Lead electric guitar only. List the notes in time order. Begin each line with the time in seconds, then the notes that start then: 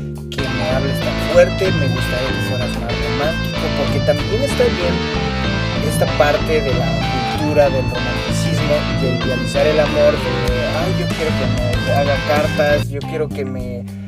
0.39 C5
0.71 D5
1.02 E5
1.33 E5
1.65 C5
1.97 C5
2.27 C5
2.90 A4
3.23 C5
3.54 D5
3.87 D5
4.19 A4
4.50 A4
4.81 A4
5.44 C5
5.75 D5
6.08 E5
6.33 D5
6.37 E5
6.69 E5
7.01 G5
7.31 A5
7.62 A5
7.95 C5
8.28 D5
8.58 E5
9.21 C5
10.49 C5
10.81 D5
11.11 E5
11.44 E5
11.75 C5
12.07 C5
12.37 C5